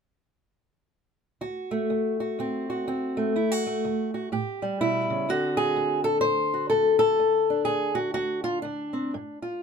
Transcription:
1.41 1.86 D2 medium
1.41 2.19 F#4 medium
1.71 3.17 A3 medium
1.90 2.35 D2 medium
2.20 2.68 F#4 medium
2.39 2.83 D2 medium
2.39 2.86 C4 medium
2.70 3.34 F#4 medium
2.87 3.32 D2 medium
2.87 3.34 C4 medium
3.17 3.66 A3 soft
3.36 3.80 D2 medium
3.36 3.52 E4 medium
3.52 4.13 F#4 soft
3.67 4.31 A3 medium
3.85 4.29 D2 medium
4.14 4.30 F#4 soft
4.32 4.77 A2 medium
4.32 4.81 G4 medium
4.62 5.29 G3 medium
4.81 5.10 B2 medium
4.81 5.29 E4 medium
5.10 5.29 C#3 medium
5.29 5.73 D2 medium
5.29 9.14 D3 soft
5.29 7.19 C4 soft
5.29 6.07 F#4 loud
5.57 6.04 G#4 medium
5.76 6.21 D2 medium
6.04 6.20 A4 loud
6.21 6.69 D2 medium
6.21 6.69 C5 loud
6.54 7.19 F#4 soft
6.70 7.17 D2 medium
6.70 6.98 A4 medium
6.99 7.64 A4 loud
7.20 7.65 D2 medium
7.50 7.95 D4 soft
7.65 8.13 D2 medium
7.65 7.96 G#4 medium
7.95 8.13 F#4 medium
8.14 8.61 D2 medium
8.14 8.43 F#4 medium
8.44 8.62 F4 medium
8.62 9.09 D2 medium
8.62 9.41 D4 medium
8.93 9.10 C4 soft
9.14 9.58 G2 medium
9.42 9.62 F4 soft

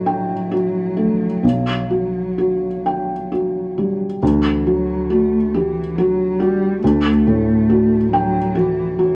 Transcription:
0.00 1.39 A1 medium
0.00 3.97 F#3 medium
0.00 0.97 A3 soft
0.00 0.33 F#4 soft
0.06 0.51 G5 soft
0.51 1.25 F#4 soft
0.97 1.43 A3 soft
1.43 4.18 B1 medium
1.90 2.66 F#3 soft
2.38 3.12 F#4 soft
2.86 3.31 G5 soft
3.32 4.05 F#4 soft
3.78 4.22 G3 soft
4.22 6.78 D2 medium
4.22 4.67 E3 medium
4.66 5.12 F#3 medium
4.66 5.36 F#3 soft
5.10 5.54 A3 medium
5.10 5.79 F#4 soft
5.53 5.98 E3 medium
5.53 5.97 G4 soft
5.96 6.40 F#3 medium
5.96 6.38 F#4 medium
6.39 6.81 G3 medium
6.39 7.08 F#4 soft
6.82 9.15 D2 medium
6.82 8.09 A3 medium
7.27 7.95 A2 medium
7.70 8.38 F#4 medium
8.11 8.57 F#3 medium
8.11 8.56 G5 soft
8.55 8.97 E3 medium
8.55 9.15 F#4 medium
8.97 9.15 E3 medium
8.97 9.15 F#3 soft

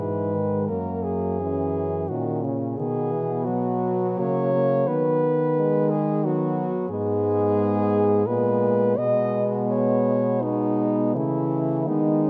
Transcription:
0.00 0.70 G#2 soft
0.00 0.36 E3 soft
0.00 0.71 G#3 soft
0.00 0.67 B4 medium
0.34 0.71 D#3 soft
0.68 2.12 F#2 soft
0.68 1.40 F#3 soft
0.68 1.41 A#3 soft
0.68 1.05 A#4 medium
1.03 2.11 G#4 medium
1.40 2.09 E3 soft
1.40 2.09 C#4 soft
2.09 2.79 A#2 soft
2.09 2.46 D#3 soft
2.09 2.77 C#4 soft
2.09 2.44 F#4 medium
2.44 2.80 C#3 soft
2.77 4.17 B2 soft
2.77 3.14 D#3 soft
2.77 4.21 B3 soft
2.77 3.46 G#4 medium
3.12 3.48 E3 soft
3.45 5.30 F#3 medium
3.45 4.21 F#4 medium
4.19 4.89 C#3 soft
4.19 4.53 A#3 medium
4.19 4.89 C#5 medium
4.54 4.89 A#3 soft
4.87 6.73 D#3 medium
4.87 5.99 B3 soft
4.87 5.92 B4 medium
5.58 6.27 G#3 medium
5.91 6.26 G#4 medium
6.24 6.91 F#3 medium
6.24 6.88 B3 medium
6.24 6.89 F#4 medium
6.90 8.28 G#2 medium
6.90 8.24 G#3 medium
6.90 8.24 B3 medium
6.90 8.28 G#4 medium
8.26 8.98 A#2 soft
8.26 8.98 G#3 medium
8.26 8.97 B3 soft
8.26 9.00 B4 medium
8.98 11.17 B2 medium
8.98 10.40 G#3 medium
8.98 10.40 B3 soft
8.98 9.45 D#5 medium
9.70 10.43 C#5 medium
10.42 11.17 G#3 medium
10.42 11.17 B3 soft
10.42 11.14 D#4 medium
11.15 11.89 C#3 medium
11.15 11.89 E3 medium
11.15 11.89 A3 soft
11.15 11.90 E4 medium
11.87 12.29 D#3 medium
11.87 12.29 G#3 medium
11.87 12.26 B3 soft
11.87 12.29 D#4 medium
12.24 12.29 C#4 soft

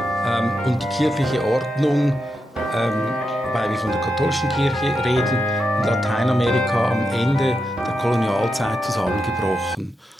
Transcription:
0.00 1.23 G2 medium
0.00 0.79 C4 medium
0.00 0.57 D5 loud
0.00 0.78 F5 medium
0.57 0.68 A#4 medium
0.57 frame drum medium
0.79 1.23 D4 medium
0.79 1.21 B4 medium
0.79 1.26 F5 medium
0.79 frame drum soft
1.01 frame drum medium
1.21 2.34 C3 medium
1.21 2.32 C4 medium
1.21 2.09 C5 medium
1.21 2.35 D#5 medium
1.21 frame drum medium
1.90 frame drum soft
2.12 frame drum soft
2.35 frame drum soft
2.56 3.83 C3 medium
2.56 3.82 C4 medium
2.56 3.24 G4 loud
2.56 3.83 D#5 medium
2.56 frame drum medium
3.22 3.43 D#5 loud
3.22 frame drum soft
3.44 3.86 D5 medium
3.44 frame drum soft
3.66 frame drum medium
3.87 5.15 F2 medium
3.87 4.72 C4 medium
3.87 4.54 C5 loud
3.87 4.71 G#5 medium
3.87 frame drum medium
4.53 4.75 A#4 loud
4.53 frame drum medium
4.72 5.16 C4 medium
4.72 4.95 G#4 medium
4.72 4.77 A#5 medium
4.72 frame drum soft
4.76 5.18 G#5 medium
4.95 5.15 A#4 loud
4.95 frame drum soft
5.16 6.44 G#2 medium
5.16 6.01 C4 medium
5.16 5.62 G#4 loud
5.16 6.03 D#5 medium
5.16 frame drum medium
5.60 5.84 D5 loud
5.83 6.06 F5 loud
5.83 frame drum medium
6.03 6.48 C4 medium
6.03 6.48 D#5 medium
6.03 6.46 D#5 loud
6.03 frame drum soft
6.26 frame drum soft
6.46 7.56 G2 medium
6.46 7.32 D4 medium
6.46 6.68 C5 loud
6.46 7.34 G5 medium
6.46 frame drum medium
6.68 6.92 D5 loud
6.91 7.11 C5 medium
7.11 7.33 A#4 loud
7.11 frame drum medium
7.33 7.55 D4 medium
7.33 7.77 B4 medium
7.33 7.56 G5 medium
7.33 frame drum soft
7.56 frame drum medium
7.77 9.04 C3 medium
7.77 8.60 D#4 medium
7.77 8.41 G4 medium
7.77 9.04 G5 medium
7.77 frame drum medium
8.42 8.52 D#5 medium
8.42 frame drum medium
8.63 9.10 D4 medium
8.63 9.06 D5 medium
8.63 frame drum soft
8.86 frame drum soft
9.06 9.75 F2 medium
9.06 9.75 C4 medium
9.06 9.71 C5 loud
9.06 9.75 G#5 medium
9.06 frame drum medium
9.71 9.75 G5 loud

